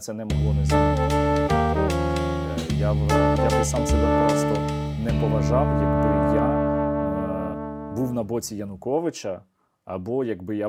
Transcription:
0.30 upright bass D2, ride
0.69 trombone D4, trumpet A4, hi-hat pedal, ride
0.96 trombone C4, trumpet A4, ride
1.08 trombone D4, trumpet A4, hi-hat pedal, ride
1.36 ride
1.48 upright bass D#2, trombone A#3, trumpet G4, ride
1.74 trombone G3, trumpet D#4
1.88 trombone F3, trumpet C#4, hi-hat pedal, ride
2.16 ride
2.57 snare
2.69 upright bass D2, ride
3.09 trombone D4, trumpet A4, hi-hat pedal, ride
3.36 trombone C4, trumpet A4, ride
3.50 trombone C4, trumpet A4, hi-hat pedal, ride
3.76 trombone D4, trumpet A4, ride
3.89 upright bass D2, ride
4.29 hi-hat pedal, ride
4.55 ride
4.68 ride
5.09 upright bass D2, trumpet A3, trombone D4, kick, crash

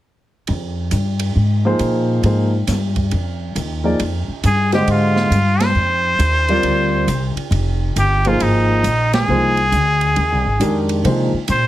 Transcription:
0.47 upright bass F2, ride
0.91 upright bass G2, hi-hat pedal, ride
1.19 ride
1.35 upright bass G#2
1.65 grand piano F3 A#3 D#4 G#4 C5
1.79 upright bass A#2, hi-hat pedal, ride
2.23 upright bass G#2, grand piano F3 A#3 D#4 G#4 C5, ride
2.67 upright bass G2, snare, hi-hat pedal, ride
2.96 kick, ride
3.11 upright bass F2, ride
3.55 upright bass D#2, hi-hat pedal, ride
3.84 grand piano F3 A#3 D#4 G#4 D5
3.99 upright bass F2, ride
4.28 muted upright bass stroke
4.44 upright bass G2, muted trumpet G#4, hi-hat pedal, ride
4.72 grand piano D3 G#3 G4 C5 D#5, muted trumpet G4, snare, ride
4.87 upright bass G#2, muted trumpet F4, ride
5.16 snare
5.30 upright bass G2, hi-hat pedal, ride
5.60 muted trumpet C5, snare, ride
5.75 upright bass F2
6.19 upright bass D#2, hi-hat pedal, ride
6.48 grand piano G3 C4 F4 A#4 D5, ride
6.63 upright bass D2, ride
7.07 upright bass C2, hi-hat pedal, ride
7.36 muted upright bass stroke, ride
7.51 upright bass F1, ride
7.96 upright bass G1, muted trumpet G4, hi-hat pedal, ride
8.25 grand piano F3 A#3 D#4 G#4 C5, muted trumpet F4, ride
8.40 upright bass G#1, muted trumpet D#4, ride
8.83 upright bass A#1, hi-hat pedal, ride
9.13 muted trumpet G#4, snare, ride
9.28 upright bass C2, grand piano F3 A#3 D#4 G#4 C5
9.57 ride
9.72 upright bass D2, hi-hat pedal, ride
10.01 ride
10.16 upright bass D#2, ride
10.32 upright bass C2
10.45 upright bass G#1
10.60 upright bass F2, grand piano D#3 G#3 D4 G4 A#4, hi-hat pedal, ride
10.89 ride
11.04 upright bass C3, grand piano F3 A#3 D#4 G#4 C5, ride
11.33 muted upright bass stroke
11.48 upright bass A#2, muted trumpet C5, hi-hat pedal, ride

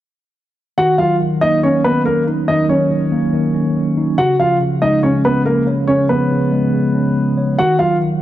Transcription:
0.78 tine electric piano D#3, grand piano F#4 F#5
0.98 tine electric piano F#3, grand piano F4 F5
1.20 tine electric piano D#3
1.41 tine electric piano A#3, grand piano D#4 D#5
1.63 tine electric piano D#3, grand piano C#4 C#5
1.84 grand piano B3 B4, tine electric piano C#4
2.05 grand piano A#3 A#4
2.27 tine electric piano D#4
2.48 tine electric piano D#3, grand piano D#4 D#5
2.69 tine electric piano F#3, grand piano C#4 C#5
2.90 tine electric piano D#3
3.12 tine electric piano A#3
3.33 tine electric piano D#3
3.55 tine electric piano C#4
3.97 tine electric piano D#4
4.18 tine electric piano C#3, grand piano F#4 F#5
4.40 tine electric piano F3, grand piano F4 F5
4.60 tine electric piano C#3
4.82 tine electric piano G#3, grand piano D#4 D#5
5.03 tine electric piano C#3, grand piano C#4 C#5
5.25 grand piano B3 B4, tine electric piano C#4
5.46 grand piano A#3 A#4
5.67 tine electric piano C#5
5.88 tine electric piano C#3, grand piano C#4 C#5
6.09 tine electric piano F3, grand piano B3 B4
6.31 tine electric piano C#3
6.52 tine electric piano G#3
6.74 tine electric piano C#3
6.95 tine electric piano C#4
7.37 tine electric piano C#5
7.59 tine electric piano D#3, grand piano F#4 F#5
7.79 tine electric piano F#3, grand piano F4 F5
8.01 tine electric piano D#3

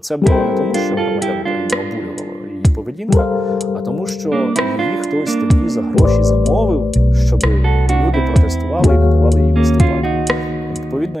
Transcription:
0.22 reed electric piano G3 G4 A4
0.26 clean electric guitar C4 E4, reed electric piano A#4 C5, kick, closed hi-hat
0.32 reed electric piano G5
0.74 clean electric guitar D4 F4, closed hi-hat
0.97 clean electric guitar F4 A4
1.22 clean electric guitar E4 G4, closed hi-hat
1.45 clean electric guitar D4 F4
1.70 cross-stick, closed hi-hat
2.18 closed hi-hat
2.65 kick, closed hi-hat
3.09 reed electric piano G3 G4 A4, kick, closed hi-hat
3.15 reed electric piano A#4 C5
3.19 reed electric piano F5
3.61 closed hi-hat
4.09 closed hi-hat
4.32 clean electric guitar A#3 D4
4.56 clean electric guitar C4 E4, cross-stick, closed hi-hat
4.79 clean electric guitar D4 F4
5.04 closed hi-hat
5.27 clean electric guitar A#3 D4
5.50 kick, closed hi-hat
5.94 reed electric piano A3 G4, kick
5.98 fingered electric bass A1, reed electric piano B4 C5, closed hi-hat
6.04 reed electric piano D5
6.46 closed hi-hat
6.94 fingered electric bass B1, closed hi-hat
7.41 fingered electric bass C2, cross-stick, closed hi-hat
7.64 clean electric guitar F#4 A4
7.89 clean electric guitar D4 F#4, closed hi-hat
8.14 clean electric guitar C4 E4
8.36 fingered electric bass E2, kick, closed hi-hat
8.79 reed electric piano D#3 A#3
8.83 fingered electric bass D#2, reed electric piano F#4 G#4, kick, closed hi-hat
8.87 reed electric piano C#5 F5
9.32 closed hi-hat
9.56 clean electric guitar A#3 C#4
9.80 fingered electric bass C#2, clean electric guitar C#4 F4, kick, closed hi-hat
10.03 clean electric guitar D#4 F#4
10.27 cross-stick, closed hi-hat
10.76 fingered electric bass D#2, closed hi-hat

